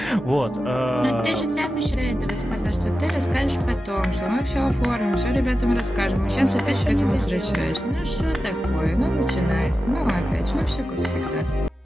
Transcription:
Already playing: ambient pad A#2 G#3 D4
0.02 shaker
0.09 shaker
0.46 shaker
0.54 shaker
0.76 cross-stick
0.97 shaker
1.19 cross-stick
1.34 cross-stick, shaker
1.56 shaker
1.64 cross-stick, shaker
1.78 shaker
1.85 detuned saw bass F1, ambient pad F4 D#5 G#5, kick, shaker
2.22 shaker
2.29 finger snap, shaker
2.51 cross-stick
2.66 kick
2.72 detuned saw bass F2, shaker
3.10 finger snap, shaker
3.31 kick
3.39 shaker
3.54 shaker
3.61 kick, shaker
3.96 detuned saw bass A#1, shaker
4.04 finger snap, shaker
4.26 cross-stick
4.41 kick
4.48 detuned saw bass C2, shaker
4.70 kick, cross-stick
4.85 finger snap, shaker
5.13 detuned saw bass A#1, cross-stick, shaker
5.29 shaker
5.35 detuned saw bass G1, ambient pad G3 D4 A#4, kick, shaker
5.72 shaker
5.79 finger snap, shaker
6.01 cross-stick
6.16 kick
6.23 detuned saw bass G2, shaker
6.59 finger snap, shaker
6.82 kick
6.88 shaker
7.03 shaker
7.10 ambient pad C4, kick, shaker
7.47 detuned saw bass C2, shaker
7.55 finger snap, shaker
7.77 cross-stick
7.91 kick
7.98 detuned saw bass D1, shaker
8.20 kick, cross-stick
8.35 finger snap, shaker
8.64 detuned saw bass C2, cross-stick, shaker
8.78 shaker
8.85 detuned saw bass C2, ambient pad C4 G4 D#5, kick, shaker
9.22 shaker
9.29 finger snap, shaker
9.51 cross-stick
9.66 kick
9.73 detuned saw bass G1, shaker
10.09 finger snap, shaker
10.32 kick
10.39 shaker
10.54 shaker
10.61 kick, shaker
10.97 detuned saw bass F2, shaker
11.05 finger snap, shaker
11.26 cross-stick
11.41 kick
11.48 detuned saw bass G1, shaker

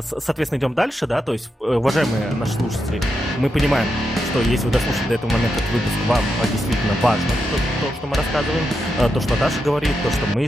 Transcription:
1.88 snare
2.02 snare
2.17 high tom
2.31 high tom
2.45 mid tom
2.60 mid tom
2.74 floor tom
2.88 floor tom
3.02 picked electric bass C1, distorted electric guitar C2 G2 C3, kick, crash
3.32 muted distorted electric guitar stroke, muted picked electric bass stroke
3.59 picked electric bass D1, distorted electric guitar D2 A2 D3, kick, crash
4.15 picked electric bass F1, distorted electric guitar F2 C3 F3, snare, crash
4.45 picked electric bass C1, distorted electric guitar C2 G2, kick
4.73 picked electric bass C1, distorted electric guitar C2 G2 C3, kick, crash
5.30 picked electric bass F1, distorted electric guitar F2 C3 F3, kick, crash
5.58 picked electric bass G#1, distorted electric guitar G#2 D#3 G#3, kick
5.87 crash
6.15 picked electric bass A#1, distorted electric guitar A#2 F3 A#3, kick, crash
6.44 picked electric bass C1, distorted electric guitar C2 G2, snare, crash
6.72 picked electric bass F1, distorted electric guitar F2 C3 F3, kick
7.01 crash
7.28 picked electric bass C1, distorted electric guitar C2 G2 C3, kick, crash
7.57 picked electric bass C1, distorted electric guitar C2 G2 C3, kick, crash
7.86 muted distorted electric guitar stroke, muted picked electric bass stroke
8.14 picked electric bass D1, distorted electric guitar D2 A2 D3, kick, crash
8.70 picked electric bass F1, distorted electric guitar F2 C3 F3, snare, crash
9.00 picked electric bass C1, distorted electric guitar C2 G2, kick
9.28 picked electric bass C1, distorted electric guitar C2 G2 C3, kick, crash
9.85 picked electric bass F1, distorted electric guitar F2 C3 F3, kick, crash
10.13 picked electric bass G#1, distorted electric guitar G#2 D#3 G#3, kick

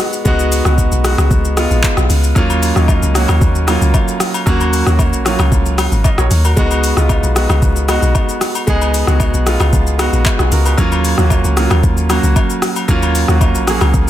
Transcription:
Already playing: grand piano G#3 B3 D#4 F#4
0.13 shaker
0.25 log drum bass C#2, grand piano G#3 B3 D#4 F#4, kick, shaker
0.39 shaker
0.52 open hi-hat, shaker
0.65 log drum bass C#2, grand piano G#3 B3 D#4 F#4, cross-stick, shaker
0.78 kick, shaker
0.92 log drum bass B1, shaker
1.04 grand piano G#3 B3 D#4 F#4, cross-stick, open hi-hat, shaker
1.18 log drum bass C#2, cross-stick, shaker
1.31 log drum bass C#2, kick, shaker
1.45 shaker
1.56 grand piano G#3 B3 D#4 F4, cross-stick, open hi-hat, shaker
1.71 log drum bass A#1, shaker
1.83 kick, clap, shaker
1.97 log drum bass B1, cross-stick, shaker
2.10 log drum bass C#2, open hi-hat, shaker
2.24 shaker
2.35 log drum bass D#2, grand piano F#3 A#3 C#4 F4, kick, shaker
2.50 high agogo, shaker
2.63 open hi-hat, shaker
2.75 log drum bass D#2, grand piano F#3 A#3 C#4 D#4, cross-stick, shaker
2.88 kick, high agogo, low woodblock, shaker
3.02 log drum bass C#2, shaker
3.14 grand piano F#3 A#3 C#4 F#4, cross-stick, open hi-hat, shaker
3.28 log drum bass D#2, cross-stick, high agogo, shaker
3.41 log drum bass D#2, kick, shaker
3.55 shaker
3.67 grand piano F#3 A#3 C#4 F4, cross-stick, open hi-hat, high agogo, shaker
3.81 log drum bass C#2, shaker
3.94 kick, high agogo, low woodblock, shaker
4.08 shaker
4.20 cross-stick, open hi-hat, shaker
4.34 high agogo, shaker
4.46 log drum bass D#2, grand piano F#3 A#3 C#4 F#4, kick, shaker
4.61 high agogo, shaker
4.73 open hi-hat, shaker
4.86 log drum bass D#2, grand piano F#3 A#3 C#4 F#4, cross-stick, shaker
4.99 kick, high agogo, low woodblock, shaker
5.13 log drum bass A#1, shaker
5.25 grand piano F#3 A#3 C#4 F4, cross-stick, open hi-hat, shaker
5.39 log drum bass C#2, cross-stick, high agogo, shaker
5.52 log drum bass C#2, kick, shaker
5.66 shaker
5.78 cross-stick, open hi-hat, high agogo, shaker
5.92 log drum bass G#1, shaker
6.04 grand piano D#5, kick, high agogo, low woodblock, shaker
6.18 log drum bass A#1, grand piano A#4 C#5, cross-stick, shaker
6.31 log drum bass D#2, open hi-hat, shaker
6.45 grand piano F#4 A#4, high agogo, shaker
6.56 log drum bass C#2, grand piano G#3 B3 D#4 F#4, kick, shaker
6.71 high agogo, shaker
6.84 open hi-hat, shaker
6.96 log drum bass C#2, grand piano G#3 B3 D#4 F4, cross-stick, shaker
7.09 kick, high agogo, low woodblock, shaker
7.23 log drum bass B1, shaker
7.35 grand piano G#3 B3 D#4 F#4, cross-stick, open hi-hat, shaker
7.49 log drum bass C#2, cross-stick, high agogo, shaker
7.62 log drum bass C#2, kick, shaker
7.76 shaker
7.88 grand piano G#3 B3 D#4 F#4, cross-stick, open hi-hat, high agogo, shaker
8.02 log drum bass B1, shaker
8.15 kick, high agogo, low woodblock, shaker
8.29 shaker
8.41 cross-stick, open hi-hat, shaker
8.55 high agogo, shaker
8.67 log drum bass C#2, grand piano G#3 B3 D#4 G#4, kick, shaker
8.82 high agogo, shaker
8.94 open hi-hat, shaker
9.07 log drum bass C#2, grand piano G#3 B3 D#4 F#4, cross-stick, shaker
9.20 kick, high agogo, low woodblock, shaker
9.34 log drum bass B1, shaker
9.46 grand piano G#3 B3 D#4 F4, cross-stick, open hi-hat, shaker
9.60 log drum bass C#2, cross-stick, high agogo, shaker
9.73 log drum bass C#2, kick, shaker
9.87 shaker
9.98 grand piano G#3 B3 D#4 F#4, cross-stick, open hi-hat, high agogo, shaker
10.13 log drum bass A#1, shaker
10.25 kick, clap, high agogo, low woodblock, shaker
10.39 log drum bass B1, grand piano F4 G#4, cross-stick, shaker
10.52 log drum bass C#2, grand piano F#4 A#4, open hi-hat, shaker
10.66 grand piano G#4 B4, high agogo, shaker
10.77 log drum bass D#2, grand piano F#3 A#3 C#4 F4, kick, shaker
10.92 high agogo, shaker
11.05 open hi-hat, shaker
11.18 log drum bass D#2, grand piano F#3 A#3 C#4 F#4, cross-stick, shaker
11.30 kick, high agogo, low woodblock, shaker
11.44 log drum bass C#2, shaker
11.56 grand piano F#3 A#3 C#4 F4, cross-stick, open hi-hat, shaker
11.70 log drum bass D#2, cross-stick, high agogo, shaker
11.83 log drum bass D#2, kick, shaker
11.97 shaker
12.09 grand piano F#3 A#3 C#4 F#4, cross-stick, open hi-hat, high agogo, shaker
12.23 log drum bass C#2, shaker
12.36 kick, high agogo, low woodblock, shaker
12.50 shaker
12.62 cross-stick, open hi-hat, shaker
12.76 high agogo, shaker
12.88 log drum bass D#2, grand piano F#3 A#3 C#4 F4, kick, shaker
13.02 high agogo, shaker
13.15 open hi-hat, shaker
13.28 log drum bass D#2, grand piano F#3 A#3 C#4 F#4, cross-stick, shaker
13.41 kick, high agogo, low woodblock, shaker
13.55 log drum bass A#1, shaker
13.67 grand piano F#3 A#3 C#4 G#4, cross-stick, open hi-hat, shaker
13.81 log drum bass C#2, cross-stick, high agogo, shaker
13.94 log drum bass C#2, kick, shaker

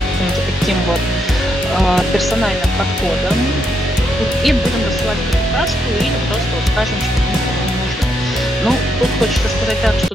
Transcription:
Already playing: picked electric bass F#1, distorted electric guitar F#2 C#3 F#3 A#3 C#4 F#4, tonewheel organ F#3 C#4 G#4, lead electric guitar F#5
0.12 snare
0.26 picked electric bass F#1, distorted electric guitar F#2 C#3 F#3 A#3 C#4 F#4, lead electric guitar C#5, ride
0.61 picked electric bass A#1, distorted electric guitar F#2 C#3 F#3 A#3 C#4 F#4, lead electric guitar D#5, snare, ride
0.94 distorted electric guitar F#2 C#3 F#3 A#3 C#4 F#4, ride
1.28 picked electric bass F#1, distorted electric guitar F#2 C#3 F#3 A#3 C#4 F#4, tonewheel organ D#4, lead electric guitar C#5, kick, ride
1.62 picked electric bass F#1, distorted electric guitar F#2 C#3 F#3 A#3 C#4 F#4, ride
1.80 lead electric guitar B4, kick
1.95 picked electric bass F#1, distorted electric guitar F#2 C#3 F#3 A#3 C#4 F#4, lead electric guitar C#5, snare, ride
2.30 distorted electric guitar F#2 C#3 F#3 A#3 C#4 F#4, ride
2.64 distorted electric guitar F#2 C#3 F#3 A#3 C#4 F#4, picked electric bass F#2, lead electric guitar F#5, kick, ride
2.97 picked electric bass F#1, distorted electric guitar F#2 C#3 F#3 A#3 C#4 F#4, lead electric guitar C#5, ride
3.30 picked electric bass C#2, distorted electric guitar F#2 C#3 F#3 A#3 C#4 F#4, lead electric guitar D#5, snare, ride
3.64 picked electric bass F#1, distorted electric guitar F#2 C#3 F#3 A#3 C#4 F#4, ride
3.97 picked electric bass E1, distorted electric guitar E2 B2 E3 G#3 B3 E4, tonewheel organ E3 B3 F#4, lead electric guitar C#5, kick, ride
4.31 picked electric bass E1, distorted electric guitar E2 B2 E3 G#3 B3 E4, ride
4.48 kick
4.65 picked electric bass E1, distorted electric guitar E2 B2 E3 G#3 B3 E4, lead electric guitar C#5, snare, ride
4.98 picked electric bass E1, distorted electric guitar E2 B2 E3 G#3 B3 E4, ride
5.18 lead electric guitar B4
5.32 picked electric bass E1, distorted electric guitar E2 B2 E3 G#3 B3 E4, lead electric guitar E5, kick, ride
5.66 picked electric bass E1, distorted electric guitar E2 B2 E3 G#3 B3 E4, lead electric guitar D#5, ride
6.00 picked electric bass A#1, distorted electric guitar E2 B2 E3 G#3 B3 E4, lead electric guitar E5, snare, ride
6.33 distorted electric guitar E2 B2 E3 G#3 B3 E4, lead electric guitar F#5, ride
6.65 picked electric bass B1, distorted electric guitar B2 F#3 B3, tonewheel organ F#4 C#5, kick, ride
6.69 distorted electric guitar D#4
7.00 picked electric bass B1, distorted electric guitar B2 F#3 B3 D#4, ride
7.17 kick
7.33 picked electric bass B1, distorted electric guitar B2 F#3 B3 D#4, snare, ride
7.68 distorted electric guitar B2 F#3 B3 D#4, ride
8.01 distorted electric guitar B2 F#3 B3 D#4, picked electric bass B2, kick, ride
8.35 picked electric bass B1, distorted electric guitar B2 F#3 B3 D#4, lead electric guitar C#5, ride
8.67 picked electric bass F#1, distorted electric guitar B2 F#3 B3 D#4, lead electric guitar D#5, snare
9.02 picked electric bass G#1, distorted electric guitar B2 F#3 B3 D#4, snare
9.20 snare
9.34 picked electric bass F#1, distorted electric guitar F#2 C#3 F#3 A#3 C#4, lead electric guitar C#5, kick, crash
9.39 tonewheel organ F#3 C#4 G#4
9.68 picked electric bass F#1, distorted electric guitar F#2 C#3 F#3 A#3 C#4, ride
9.87 kick
10.03 picked electric bass F#1, distorted electric guitar F#2 C#3 F#3 A#3 C#4, lead electric guitar C#5, snare, ride

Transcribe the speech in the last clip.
каким-то таким вот э, персональным подходом, и будем рассылать копипасту или просто вот скажем, что мы никому не нужны. Ну, тут хочется сказать так, что